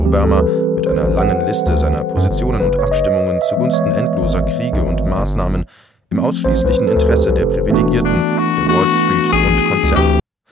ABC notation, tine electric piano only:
X:1
M:4/4
L:1/16
Q:"Swing 16ths" 1/4=94
K:Dlyd
V:1 name="Tine electric piano"
=G A B3 =c2 f6 z3 | B c ^d3 e2 c6 z3 | z8 (3=c2 B2 A2 =G2 z2 | [E,A,B,DF]6 [E,A,B,DF]8 [E,A,=CD=G]2 |]
V:2 name="Tine electric piano" clef=bass
[E,=G,=C]16 | z6 [E,G,B,]2 z8 | z6 [=F,A,=C]2 z8 | z16 |]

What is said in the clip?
Obama mit einer langen Liste seiner Positionen und Abstimmungen zugunsten endloser Kriege und Maßnahmen im ausschließlichen Interesse der Privilegierten, der Wall Street und Konzerne.